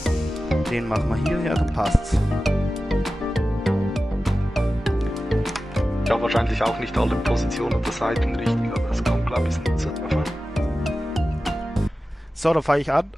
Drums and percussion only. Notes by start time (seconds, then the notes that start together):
0.06 kick, closed hi-hat, crash
0.36 closed hi-hat
0.66 snare, clap, closed hi-hat
0.96 kick, closed hi-hat
1.26 closed hi-hat
1.56 kick, closed hi-hat
1.86 snare, clap, closed hi-hat
2.16 open hi-hat
2.46 closed hi-hat
2.76 closed hi-hat
3.06 snare, clap, closed hi-hat
3.36 kick, closed hi-hat
3.67 closed hi-hat
3.96 kick, closed hi-hat
4.26 snare, clap, closed hi-hat
4.56 open hi-hat
4.86 kick, closed hi-hat
5.17 closed hi-hat
5.46 snare, clap, closed hi-hat
5.76 kick, closed hi-hat
6.06 closed hi-hat
6.36 kick, closed hi-hat
6.66 snare, clap, closed hi-hat
6.96 open hi-hat
7.26 closed hi-hat
7.56 closed hi-hat
7.71 kick
7.86 snare, clap, closed hi-hat
8.16 kick, closed hi-hat
8.46 closed hi-hat
8.76 kick, closed hi-hat
9.06 snare, clap, closed hi-hat
9.36 open hi-hat
9.66 kick, closed hi-hat
9.96 closed hi-hat
10.26 snare, clap, closed hi-hat
10.56 kick, closed hi-hat
10.87 closed hi-hat
11.16 kick, closed hi-hat
11.46 snare, clap, closed hi-hat
11.76 open hi-hat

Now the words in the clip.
Den machen wir hierher, dann passt's. Ich habe wahrscheinlich auch nicht alle Positionen der Seiten richtig, aber das kommt, glaube ich, nicht so an. So, da fange ich an.